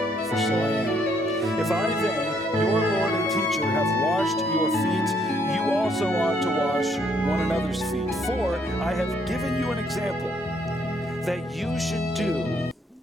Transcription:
Already playing: grand piano G#2 G#3 B3 E4 B4, cello B4, violin D5
0.14 grand piano E4, violin E5
0.31 grand piano A2, cello A4, violin F#5
0.50 grand piano E3
0.59 violin E5
0.69 grand piano A3
0.87 grand piano E4, cello F#4, violin D5
1.06 grand piano C#5, violin C#5
1.24 grand piano E4, violin D5
1.42 grand piano A2, cello E4, violin E5
1.61 grand piano E3
1.71 cello G#4
1.80 grand piano A3
1.97 grand piano E4, cello A4
2.16 grand piano C#5
2.26 cello B4
2.35 grand piano E4
2.53 grand piano A2, cello A4, violin E5
2.71 grand piano E3
2.81 cello G#4
2.89 grand piano A3
3.07 grand piano E4, cello F#4, violin C#6
3.26 grand piano C#5
3.35 cello E4
3.44 grand piano E4
3.63 grand piano A2, cello F#4, violin A5
3.82 grand piano E3
4.00 grand piano A3
4.18 cello E4, grand piano E4, violin B5
4.37 grand piano C#5
4.46 cello D#4
4.56 grand piano E4
4.74 grand piano A2, cello C#4, violin A5
4.93 grand piano F#3
5.02 cello E4
5.11 grand piano A3
5.29 grand piano C#4, violin G#5
5.48 grand piano C#5
5.66 grand piano C#4
5.84 grand piano A2, cello F#4, violin F#5
6.03 grand piano F#3
6.11 cello A4
6.21 grand piano A3
6.41 grand piano C#4
6.59 grand piano C#5
6.78 grand piano C#4
6.97 grand piano B1, cello G#4
7.16 grand piano F#2
7.24 violin B4
7.35 grand piano A3, violin C#5
7.52 cello F#4, grand piano F#4, violin D#5
7.72 grand piano B4
7.80 violin A5
7.91 grand piano F#4
8.08 grand piano C#2, cello E4, violin G#5
8.23 violin F#5
8.29 grand piano G#3
8.38 violin E5
8.47 grand piano E4 E5
8.52 violin D#5
8.67 grand piano B1, cello A4, violin C#5
8.82 violin B4
8.87 grand piano A3
8.96 violin C#5
9.06 grand piano F#4 D#5
9.12 violin D#5
9.26 grand piano E2, cello G#4, violin D#5
9.46 grand piano B2
9.66 grand piano G#3
9.86 grand piano G#4, violin E5
10.06 grand piano B4
10.25 grand piano G#4
10.45 grand piano E2
10.65 grand piano B2
10.84 grand piano G#3
11.03 grand piano G#4
11.23 grand piano B4
11.43 grand piano G#4
11.61 grand piano E2, violin E5
11.90 grand piano G#3
12.18 cello G#3, grand piano E4 B4
12.45 grand piano B2, violin D#5

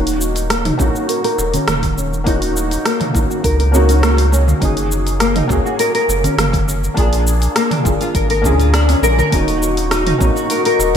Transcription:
Already playing: sub bass D#1, felt piano A#3 C#4 D#4 F#4, nylon-string guitar D#4
0.07 open hi-hat, shaker
0.21 shaker
0.35 open hi-hat, darbuka ka, shaker
0.50 nylon-string guitar A#3, cross-stick, open hi-hat, shaker
0.65 nylon-string guitar D#4, mid tom, open hi-hat, darbuka ka, darbuka tek
0.78 sub bass A#1, felt piano A#3 C#4 D#4 F#4, kick, darbuka tek, shaker
0.94 nylon-string guitar F#4, shaker
1.09 nylon-string guitar A#4, open hi-hat, shaker
1.24 nylon-string guitar A#4, open hi-hat, darbuka ka
1.38 sub bass D#1, darbuka tek, shaker
1.53 nylon-string guitar C#4, open hi-hat, darbuka dum, shaker
1.67 sub bass D#1, nylon-string guitar A#3, cross-stick, mid tom, open hi-hat, shaker
1.83 kick, open hi-hat, darbuka tek, darbuka dum, shaker
1.97 nylon-string guitar C#4, shaker
2.13 shaker
2.24 felt piano A#3 C#4 D#4, nylon-string guitar D#4, kick, open hi-hat, shaker
2.28 felt piano F#4
2.42 open hi-hat, shaker
2.57 shaker
2.71 open hi-hat, darbuka ka, shaker
2.85 nylon-string guitar A#3, cross-stick, open hi-hat, shaker
3.00 nylon-string guitar D#4, mid tom, open hi-hat, darbuka ka, darbuka tek, darbuka dum
3.14 sub bass A#1, felt piano A#3 C#4 D#4 F#4, kick, darbuka tek, shaker
3.30 nylon-string guitar F#4, shaker
3.44 sub bass C#2, nylon-string guitar A#4, kick, open hi-hat, shaker
3.59 nylon-string guitar A#4, open hi-hat, darbuka tek
3.72 felt piano A#3 C#4 D#4 F#4, shaker
3.89 nylon-string guitar C#4, open hi-hat, shaker
4.03 nylon-string guitar A#3, cross-stick, open hi-hat, shaker
4.17 open hi-hat, darbuka tek, shaker
4.32 nylon-string guitar C#4, darbuka tek, shaker
4.48 darbuka dum, shaker
4.60 sub bass F#1, felt piano A#3 C#4 F#4, nylon-string guitar D#4, kick, open hi-hat, shaker
4.64 felt piano G#4
4.77 open hi-hat, shaker
4.92 shaker
5.06 open hi-hat, darbuka ka, shaker
5.20 nylon-string guitar A#3, cross-stick, open hi-hat, shaker
5.35 nylon-string guitar D#4, mid tom, open hi-hat, darbuka ka, darbuka tek
5.48 sub bass C#2, felt piano A#3 C#4 F#4 G#4, kick, darbuka tek, shaker
5.65 nylon-string guitar F#4, shaker
5.79 nylon-string guitar A#4, open hi-hat, shaker
5.95 nylon-string guitar A#4, open hi-hat, darbuka ka
6.09 sub bass F#1, darbuka tek, shaker
6.24 nylon-string guitar C#4, open hi-hat, darbuka dum, shaker
6.38 sub bass F#1, nylon-string guitar A#3, cross-stick, mid tom, open hi-hat, shaker
6.53 kick, open hi-hat, darbuka tek, darbuka dum, shaker
6.68 nylon-string guitar C#4, shaker
6.84 shaker
6.94 sub bass A#1, felt piano A#3 D4 F4 G#4, nylon-string guitar D4, kick, open hi-hat, shaker
7.13 open hi-hat, shaker
7.27 shaker
7.42 open hi-hat, darbuka ka, shaker
7.56 nylon-string guitar A#3, cross-stick, open hi-hat, shaker
7.71 nylon-string guitar D4, mid tom, open hi-hat, darbuka ka, darbuka tek, darbuka dum
7.84 sub bass F1, felt piano A#3 D4 F4 G#4, kick, darbuka tek, shaker
8.01 nylon-string guitar F4, open hi-hat, shaker
8.15 sub bass G#1, nylon-string guitar A#4, kick, open hi-hat, shaker
8.30 nylon-string guitar A#4, open hi-hat, darbuka tek
8.42 sub bass D2, felt piano D3 A#3 F4, nylon-string guitar C#4, kick, mid tom, shaker
8.46 felt piano G#4
8.60 nylon-string guitar F4, open hi-hat, shaker
8.74 nylon-string guitar D4, cross-stick, open hi-hat, shaker
8.89 nylon-string guitar C#4, open hi-hat, darbuka tek, shaker
9.02 sub bass A#1, nylon-string guitar A#4, darbuka tek, shaker
9.18 nylon-string guitar A#4, darbuka dum, shaker
9.30 sub bass D#1, felt piano A#3 C#4 D#4 F#4, nylon-string guitar D#4, analog synth pad F#4 D#5 C#6, kick, open hi-hat, shaker
9.48 open hi-hat, shaker
9.63 shaker
9.77 open hi-hat, darbuka ka, shaker
9.91 nylon-string guitar D#4, cross-stick, open hi-hat, shaker
10.06 nylon-string guitar D#4, mid tom, open hi-hat, darbuka ka, darbuka tek
10.18 sub bass A#1, felt piano A#3 C#4 D#4 F#4, kick, darbuka tek, shaker
10.36 nylon-string guitar F#4, shaker
10.50 nylon-string guitar A#4, open hi-hat, shaker
10.65 nylon-string guitar A#4, open hi-hat, darbuka ka
10.79 sub bass D#1, darbuka tek, shaker

